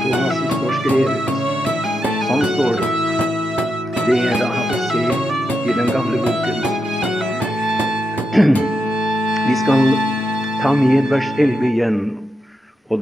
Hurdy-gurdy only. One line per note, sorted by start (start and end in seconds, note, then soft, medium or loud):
0.00 0.13 G#5 medium
0.13 0.30 F#5 loud
0.30 0.49 E5 medium
0.49 0.69 C#5 loud
0.69 0.88 D5 medium
0.88 1.08 C#5 medium
1.07 1.27 E5 medium
1.27 1.65 C#5 loud
1.65 1.85 E5 loud
1.84 2.02 G#5 loud
2.02 2.21 A5 loud
2.21 2.41 G#5 loud
2.41 2.73 F#5 loud
2.73 2.81 F#5 medium
2.78 3.76 E5 loud
3.94 4.13 E5 loud
4.12 4.33 F#5 loud
4.32 4.50 G#5 loud
4.50 4.70 G#5 loud
4.70 4.91 F#5 loud
4.90 5.10 E5 medium
5.10 5.30 C#5 loud
5.30 5.49 D5 loud
5.49 5.69 C#5 medium
5.68 5.88 E5 medium
5.88 6.24 C#5 medium
6.24 6.44 E5 loud
6.44 6.64 F#5 medium
6.63 6.83 G#5 medium
6.83 7.03 G#5 medium
7.03 7.22 F#5 loud
7.21 7.41 E5 medium
7.40 8.37 A5 loud
8.56 11.62 A5 loud